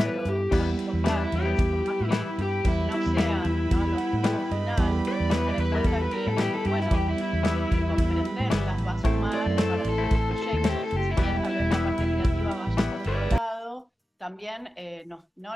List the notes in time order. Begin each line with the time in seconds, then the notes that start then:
Already playing: E3 G3 B3 E4 G4 A4 B4 E5 G5 B5
0.00 G3 B3 E4 B4, snare
0.25 G2 G4, closed hi-hat
0.51 E2 E3 G3 B3 E4 G4 B4 E5 G5 B5, kick, crash
0.79 ride
0.93 E2
1.04 E3 G3 B3 E4, snare, ride
1.10 D4
1.23 E4
1.32 E2 G4, ride
1.45 G3 B3 E4
1.59 E2, kick, ride
1.86 ride
2.01 A2
2.06 E4
2.11 E3 G3 B3 E4, snare, ride
2.38 G2 G4, ride
2.64 E2 G3 B3 E4 G4, kick, ride
2.92 E4, ride
3.06 E2
3.17 E3 G3 B3 E4, snare, ride
3.45 E2, ride
3.71 E2, kick, ride
3.97 F#5, ride
4.13 A2
4.24 E3 G3 B3 E4 G5, snare, ride
4.51 G2 D#5, ride
4.77 E2 G3 B3 E4 G4, kick, ride
5.05 D5, ride
5.20 E2
5.30 E3 G3 B3 E4, snare, ride
5.35 B4
5.49 D5
5.58 E2 B4, ride
5.72 G3 B3 E4 A#4
5.84 E2 A4, kick, ride
6.02 B4
6.11 A#4, ride
6.27 A2 A4
6.37 E3 G3 B3 E4 G4, snare, ride
6.54 A4
6.65 G2 G4, ride
6.81 E4, snare
6.91 E2 G3 B3 E4 G4, kick, ride
7.09 E4
7.18 E4, ride
7.33 E2
7.43 E3 G3 B3 E4, snare, ride
7.71 E2, kick, ride
7.98 E2, kick, ride
8.25 ride
8.40 A2
8.50 G1 E3 G3 B3 E4, snare, ride
8.78 A1, ride
9.04 A1 A2 A3 C4 E4 A4 C5 A5 C6, kick, ride
9.32 D5, ride
9.46 F#2
9.57 A2 A3 C4 E4, snare, ride
9.62 A4
9.77 D5
9.84 A1, ride
9.89 A4
9.98 A3 C4 E4
10.04 A4
10.11 A1, kick, ride
10.16 A4
10.32 A4
10.38 ride
10.42 A4
10.53 D#2
10.58 A4
10.64 A2 A3 C4 E4, snare, ride
10.69 G4
10.84 A4
10.91 F#1, ride
10.96 G4
11.11 E4
11.17 E1 E3 G3 B3 E4 G4 B4 G5 B5, kick, ride
11.22 G4
11.37 E4
11.44 E4, ride
11.60 E1
11.71 E3 G3 B3 E4, snare, ride
11.98 E1, ride
12.24 E1, kick, ride
12.51 ride
12.67 A1
12.77 E3 G3 B3 E4, snare, ride
13.04 G1 B4 D5, ride
13.30 E1 G3 B3 E4 G4, kick, ride
13.35 D4